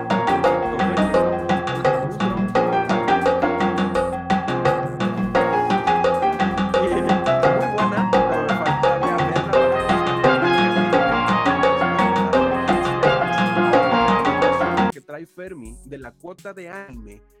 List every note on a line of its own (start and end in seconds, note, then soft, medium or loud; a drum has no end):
0.00 0.22 A#1 medium
0.10 0.28 A#4 medium
0.10 0.28 C#5 medium
0.10 0.28 F5 medium
0.10 0.28 A#5 medium
0.10 cowbell medium
0.10 high conga loud
0.10 low timbale medium
0.27 0.60 F2 medium
0.27 0.43 F3 soft
0.27 0.44 A#3 soft
0.27 0.44 C#4 medium
0.27 0.45 G4 medium
0.27 0.45 G5 medium
0.27 cowbell medium
0.27 high conga soft
0.27 low agogo loud
0.27 claves medium
0.44 0.94 F4 medium
0.44 0.94 A#4 medium
0.44 0.94 C#5 medium
0.44 0.94 F5 medium
0.44 cowbell loud
0.44 high conga soft
0.63 0.79 D#2 medium
0.63 high conga soft
0.63 low agogo loud
0.79 1.62 F2 medium
0.79 cowbell medium
0.79 high conga medium
0.79 low timbale medium
0.79 low agogo loud
0.79 claves medium
0.97 1.30 D#4 medium
0.97 1.30 D#5 medium
0.97 cowbell medium
0.97 high conga medium
1.14 2.50 F3 medium
1.14 2.51 G#3 medium
1.14 2.51 C4 medium
1.14 cowbell loud
1.14 high conga soft
1.32 high conga soft
1.32 low agogo medium
1.49 cowbell medium
1.49 high conga loud
1.49 low timbale medium
1.49 low agogo loud
1.49 claves medium
1.67 2.16 C2 medium
1.67 cowbell medium
1.67 low agogo medium
1.85 cowbell loud
1.85 high conga soft
1.85 low conga medium
1.85 low agogo loud
1.85 claves medium
2.03 high conga soft
2.03 low conga medium
2.20 3.02 A#1 medium
2.20 cowbell medium
2.20 high conga medium
2.20 low timbale medium
2.20 low agogo medium
2.37 high conga medium
2.37 low agogo medium
2.55 2.78 F3 medium
2.55 2.79 A#3 soft
2.55 2.79 C#4 medium
2.55 2.73 G#4 medium
2.55 2.72 G#5 medium
2.55 cowbell loud
2.55 high conga soft
2.55 low agogo loud
2.55 claves medium
2.72 2.90 G4 medium
2.72 2.90 G5 loud
2.72 high conga soft
2.72 low agogo medium
2.89 3.08 F4 medium
2.89 3.08 A#4 medium
2.89 3.08 C#5 medium
2.89 3.07 F5 medium
2.89 cowbell medium
2.89 high conga loud
2.89 low timbale medium
3.08 3.57 F2 medium
3.08 3.41 G4 medium
3.08 3.41 G5 loud
3.08 cowbell medium
3.08 high conga soft
3.08 high timbale medium
3.08 low agogo loud
3.08 claves medium
3.26 cowbell loud
3.26 high conga soft
3.42 3.92 F4 medium
3.42 3.92 A#4 medium
3.42 3.92 C#5 medium
3.42 3.91 F5 loud
3.42 high conga soft
3.42 high timbale loud
3.42 low agogo medium
3.60 4.42 F2 loud
3.60 cowbell medium
3.60 high conga medium
3.60 low timbale medium
3.60 low agogo loud
3.60 claves medium
3.77 cowbell medium
3.77 high conga medium
3.77 low timbale medium
3.95 cowbell loud
3.95 high conga soft
4.13 high conga soft
4.13 low agogo medium
4.30 cowbell medium
4.30 high conga loud
4.30 low timbale medium
4.30 low agogo loud
4.30 claves medium
4.47 4.96 C2 medium
4.47 5.31 F3 medium
4.47 5.31 G#3 soft
4.47 5.31 C4 medium
4.47 cowbell medium
4.47 low agogo medium
4.65 cowbell loud
4.65 high conga soft
4.65 low conga medium
4.65 low agogo loud
4.65 claves medium
4.83 high conga soft
4.83 low conga medium
4.99 5.81 A#1 medium
4.99 cowbell medium
4.99 high conga medium
4.99 low timbale medium
4.99 low agogo medium
5.17 high conga medium
5.17 low agogo medium
5.34 6.70 F3 medium
5.34 6.71 A#3 medium
5.34 6.71 C#4 medium
5.34 5.52 A#4 medium
5.34 5.52 C#5 medium
5.34 5.52 F5 medium
5.34 5.52 A#5 loud
5.34 cowbell loud
5.34 high conga soft
5.34 low agogo loud
5.34 claves medium
5.52 5.70 G#4 medium
5.52 5.70 G#5 loud
5.52 high conga soft
5.52 low agogo medium
5.70 5.87 G4 medium
5.70 5.87 G5 medium
5.70 cowbell medium
5.70 high conga loud
5.70 low timbale medium
5.87 6.20 F2 loud
5.87 6.20 G#4 medium
5.87 6.20 G#5 loud
5.87 cowbell medium
5.87 high conga soft
5.87 low agogo loud
5.87 claves medium
6.04 cowbell loud
6.04 high conga soft
6.22 6.38 D#2 medium
6.22 6.71 G4 medium
6.22 6.71 G5 loud
6.22 high conga soft
6.22 low agogo medium
6.39 7.21 F2 medium
6.39 cowbell medium
6.39 high conga medium
6.39 low timbale medium
6.39 low agogo loud
6.39 claves medium
6.57 cowbell medium
6.57 high conga medium
6.74 cowbell loud
6.74 high conga soft
6.91 7.43 F3 medium
6.91 7.43 G#3 medium
6.91 7.44 C4 medium
6.91 high conga soft
6.91 low agogo medium
7.09 cowbell medium
7.09 high conga loud
7.09 low timbale medium
7.09 low agogo loud
7.09 claves medium
7.26 7.75 C2 medium
7.26 7.44 E5 loud
7.26 cowbell medium
7.26 low agogo medium
7.43 7.60 F3 medium
7.43 7.60 G#3 soft
7.43 7.61 C4 medium
7.43 7.62 F5 medium
7.43 cowbell loud
7.43 high conga soft
7.43 low conga medium
7.43 low agogo loud
7.43 claves medium
7.62 7.79 G#5 loud
7.62 high conga soft
7.78 8.61 A#1 medium
7.78 7.96 C6 loud
7.78 cowbell medium
7.78 high conga medium
7.78 low timbale medium
7.78 low agogo medium
7.96 8.14 A#5 loud
7.96 high conga medium
7.96 low agogo medium
8.13 8.64 F3 medium
8.13 8.64 A#3 medium
8.13 8.65 C#4 medium
8.13 8.32 G#5 medium
8.13 cowbell loud
8.13 high conga loud
8.13 low agogo loud
8.13 claves medium
8.32 8.49 C5 medium
8.32 low agogo medium
8.49 8.66 F5 medium
8.49 cowbell medium
8.49 high conga medium
8.49 low timbale medium
8.66 8.99 C#2 medium
8.66 8.84 A#5 loud
8.66 cowbell medium
8.66 low conga medium
8.66 low agogo loud
8.66 claves medium
8.83 9.02 G#5 loud
8.83 cowbell loud
9.01 9.17 D#2 medium
9.01 9.18 F3 medium
9.01 9.18 A#3 soft
9.01 9.18 C#4 medium
9.01 9.13 C#6 loud
9.01 low agogo medium
9.18 10.00 F2 medium
9.18 cowbell medium
9.18 low conga loud
9.18 low timbale medium
9.18 low agogo loud
9.18 claves medium
9.36 cowbell medium
9.36 low conga loud
9.53 9.83 C3 medium
9.53 9.83 C4 medium
9.53 10.21 F4 medium
9.53 9.71 G#4 medium
9.53 9.83 C5 medium
9.53 9.63 C5 medium
9.53 cowbell loud
9.53 high conga soft
9.72 10.24 G#4 medium
9.72 10.25 C5 medium
9.72 10.21 D#5 loud
9.72 high conga soft
9.72 low agogo medium
9.89 10.18 F3 medium
9.89 10.18 F4 medium
9.89 10.18 F5 medium
9.89 cowbell medium
9.89 high conga loud
9.89 low timbale medium
9.89 low agogo loud
9.89 claves medium
10.06 10.55 C2 medium
10.06 cowbell medium
10.06 low agogo medium
10.24 10.38 C3 medium
10.24 10.39 C4 medium
10.24 10.90 G#4 medium
10.24 10.39 C5 medium
10.24 10.41 C5 medium
10.24 10.34 F5 loud
10.24 cowbell loud
10.24 high conga soft
10.24 low conga medium
10.24 low agogo loud
10.24 claves medium
10.41 10.70 F3 medium
10.41 10.70 F4 medium
10.41 10.91 C5 medium
10.41 10.70 F5 medium
10.41 10.91 F5 medium
10.41 10.91 G#5 loud
10.41 high conga soft
10.58 11.40 A#1 medium
10.58 cowbell medium
10.58 high conga medium
10.58 low timbale medium
10.58 low agogo medium
10.76 10.91 F3 medium
10.76 10.91 F4 medium
10.76 10.91 F5 medium
10.76 high conga medium
10.76 low agogo medium
10.93 11.08 C#3 medium
10.93 11.08 C#4 medium
10.93 11.44 A#4 medium
10.93 11.08 C#5 medium
10.93 11.45 C#5 medium
10.93 11.10 F5 loud
10.93 cowbell loud
10.93 high conga soft
10.93 low agogo loud
10.93 claves medium
11.11 11.40 A#2 loud
11.11 11.40 A#3 loud
11.11 11.40 A#4 medium
11.11 11.28 F5 loud
11.11 high conga soft
11.11 low agogo medium
11.28 11.46 D#5 loud
11.28 cowbell medium
11.28 high conga loud
11.28 low timbale medium
11.45 11.94 F2 medium
11.45 11.74 C#3 medium
11.45 11.75 C#4 medium
11.45 12.12 F4 medium
11.45 12.12 A#4 medium
11.45 11.75 C#5 medium
11.45 12.16 C#5 loud
11.45 cowbell medium
11.45 high conga soft
11.45 low agogo loud
11.45 claves medium
11.63 cowbell loud
11.63 high conga soft
11.81 11.95 F3 medium
11.81 11.95 F4 medium
11.81 11.95 F5 medium
11.81 high conga soft
11.81 low agogo loud
11.98 12.80 F2 medium
11.98 12.27 A#3 medium
11.98 12.27 A#4 medium
11.98 12.27 A#5 medium
11.98 cowbell medium
11.98 high conga medium
11.98 low timbale medium
11.98 low agogo loud
11.98 claves medium
12.16 cowbell medium
12.16 high conga medium
12.33 12.62 C3 medium
12.33 12.63 C4 medium
12.33 12.99 F4 medium
12.33 12.50 G#4 medium
12.33 12.63 C5 medium
12.33 12.49 C5 medium
12.33 cowbell loud
12.33 high conga soft
12.51 13.03 G#4 medium
12.51 13.03 C5 medium
12.51 13.04 D#5 loud
12.51 high conga soft
12.51 low agogo medium
12.68 12.97 F3 medium
12.68 12.97 F4 medium
12.68 12.97 F5 medium
12.68 cowbell medium
12.68 high conga loud
12.68 low timbale medium
12.68 low agogo loud
12.68 claves medium
12.85 13.34 C2 loud
12.85 cowbell medium
12.85 low agogo medium
13.03 13.18 C3 medium
13.03 13.18 C4 medium
13.03 13.70 G#4 medium
13.03 13.19 C5 medium
13.03 13.13 F5 loud
13.03 cowbell loud
13.03 high conga soft
13.03 low conga loud
13.03 low agogo loud
13.03 claves medium
13.21 13.50 F3 medium
13.21 13.50 F4 medium
13.21 13.69 C5 medium
13.21 13.69 F5 medium
13.21 13.50 F5 medium
13.21 13.70 G#5 loud
13.21 high conga soft
13.37 14.19 A#1 medium
13.37 cowbell medium
13.37 high conga medium
13.37 low timbale medium
13.37 low agogo medium
13.55 13.70 F3 medium
13.55 13.71 F4 medium
13.55 13.71 F5 medium
13.55 high conga medium
13.55 low agogo medium
13.73 13.88 C#3 medium
13.73 13.88 C#4 medium
13.73 14.24 A#4 medium
13.73 14.24 C#5 medium
13.73 13.88 C#5 medium
13.73 13.90 F5 medium
13.73 cowbell loud
13.73 high conga soft
13.73 low agogo loud
13.73 claves medium
13.90 14.20 A#2 loud
13.90 14.20 A#3 loud
13.90 14.20 A#4 loud
13.90 14.07 F5 medium
13.90 high conga soft
13.90 low agogo medium
14.07 14.17 D#5 medium
14.07 cowbell medium
14.07 high conga loud
14.07 low timbale medium
14.25 14.74 F2 medium
14.25 14.54 C#3 medium
14.25 14.55 C#4 medium
14.25 14.90 F4 medium
14.25 14.90 A#4 medium
14.25 14.66 C#5 medium
14.25 14.55 C#5 medium
14.25 cowbell medium
14.25 high conga soft
14.25 low agogo loud
14.25 claves medium
14.42 cowbell loud
14.42 high conga soft
14.42 high timbale loud
14.60 14.75 F3 medium
14.60 14.75 F4 medium
14.60 14.75 F5 medium
14.60 high conga soft
14.60 low agogo medium
14.66 low timbale medium
14.77 14.90 F2 medium
14.77 14.90 A#3 medium
14.77 14.90 A#4 medium
14.77 14.90 A#5 medium
14.77 cowbell medium
14.77 high conga medium
14.77 low timbale medium
14.77 low agogo loud
14.77 claves medium